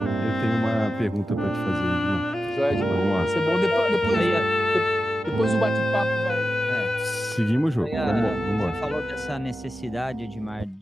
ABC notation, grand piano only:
X:1
M:6/8
L:1/8
Q:3/8=46
K:Gmix
V:1 name="Grand piano"
[G,,G,_B,DE]3 [_B,,A,CDF]3 | [G,,A,DFG]3 [G,,A,DFG]3 | [A,,A,CEG]6 | [C,,G,B,EG]6 |]